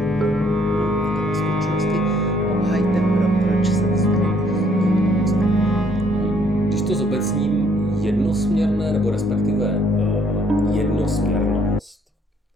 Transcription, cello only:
0.00 0.42 D3 medium
0.41 2.44 D#3 medium
2.43 4.05 F#3 medium
4.04 4.15 G#3 medium
4.14 4.24 F#3 medium
4.22 4.33 D#3 medium
4.31 4.40 F#3 medium
4.42 5.43 F#3 medium
5.42 6.16 G#3 medium

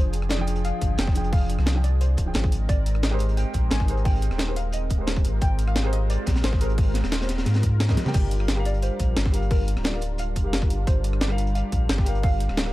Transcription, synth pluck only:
0.00 0.32 C5 medium
0.31 0.66 D5 medium
0.65 0.96 F5 loud
0.99 1.34 G5 loud
1.33 1.85 F5 loud
1.84 2.01 D5 medium
2.01 2.48 C5 loud
2.69 3.04 D5 loud
3.03 3.38 D#5 medium
3.37 3.72 G5 loud
3.71 4.03 G#5 loud
4.05 4.58 G5 loud
4.56 4.64 F5 loud
4.74 5.21 D#5 loud
5.42 5.68 G5 loud
5.67 5.91 F5 loud
5.93 6.00 D#5 medium
6.10 6.45 D5 loud
6.44 6.60 C5 medium
6.61 7.76 A#4 medium
8.15 8.41 G5 loud
8.41 8.64 F5 loud
8.66 8.74 D5 medium
8.83 9.53 C5 medium
9.51 9.86 A#4 medium
9.85 10.17 D5 medium
10.20 10.67 F5 loud
10.87 11.22 C5 loud
11.21 11.56 D5 medium
11.55 11.90 F5 loud
11.89 12.24 G5 loud
12.23 12.71 F5 loud

